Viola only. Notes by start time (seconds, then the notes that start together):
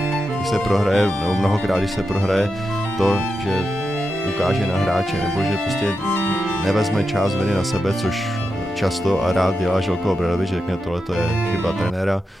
Already playing: F4
0.28 A4
0.44 A#4
0.60 C5
0.76 A4
0.92 D4
2.21 E4
3.48 A4
4.10 G4
4.75 F4
5.37 D4
5.99 E4
6.63 D4
6.95 F4
7.27 E4
7.89 D4
8.21 C4
8.53 D4
8.85 C4
9.01 A#3
9.18 A3
9.33 C4
9.50 D4
9.66 E4
9.81 D4
9.99 C4
10.16 A3
10.32 A#3
10.48 C4
10.80 D4
10.96 E4
11.12 F4
11.28 F4
11.58 E4
11.76 D4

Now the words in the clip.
když se prohraje, nebo mnohokrát, když se prohraje, to, že ukáže na hráče, nebo že prostě nevezme část viny na sebe, což často a rád dělá Želko Obradovič, řekne, tohle to je chyba trenéra,